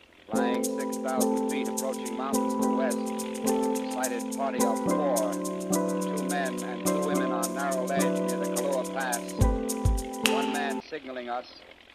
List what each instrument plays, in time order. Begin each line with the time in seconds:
0.33 synth keys A3 C4 G4, cabasa
0.38 synth keys B4
0.64 cabasa
0.80 cabasa
0.93 cabasa
1.08 cabasa
1.18 synth keys A3 C4 G4, cabasa
1.23 synth keys A4
1.37 cabasa
1.49 cabasa
1.65 cabasa
1.78 cabasa
1.93 cabasa
2.06 cabasa
2.33 synth keys A3 C4 G4 B4, cabasa
2.50 cabasa
2.59 synth keys A3 C4 G4, cabasa
2.65 synth keys B4
2.91 cabasa
3.07 cabasa
3.19 cabasa
3.35 cabasa
3.44 synth keys A3 C4 G4, cabasa
3.49 synth keys A4
3.63 cabasa
3.75 cabasa
3.91 cabasa
4.04 cabasa
4.20 cabasa
4.32 cabasa
4.58 synth keys A3 C4 G4 B4, cabasa
4.76 cabasa
4.86 synth keys F#3 D4 E4, cabasa
4.91 synth keys C5
5.17 cabasa
5.33 cabasa
5.45 cabasa
5.60 cabasa
5.70 synth keys F#3 D4 E4, cabasa
5.75 synth keys B4
5.89 cabasa
6.01 cabasa
6.17 cabasa
6.30 cabasa
6.46 cabasa
6.58 cabasa
6.85 synth keys F#3 D4 E4 C5, cabasa
7.02 cabasa
7.12 synth keys F#3 D4 E4, cabasa
7.17 synth keys C5
7.43 cabasa
7.59 cabasa
7.72 cabasa
7.88 cabasa
7.97 synth keys F#3 D4 E4, cabasa
8.02 synth keys B4
8.16 cabasa
8.29 cabasa
8.44 cabasa
8.57 cabasa
8.72 cabasa
8.85 cabasa
9.01 cabasa
9.13 cabasa
9.29 cabasa
9.39 synth keys A3 C4 G4, kick, cabasa
9.44 synth keys B4
9.69 cabasa
9.85 kick, cabasa
9.98 cabasa
10.13 cabasa
10.24 synth keys A3 C4 G4, finger snap, cabasa
10.29 synth keys A4
10.42 cabasa
10.54 cabasa
10.70 cabasa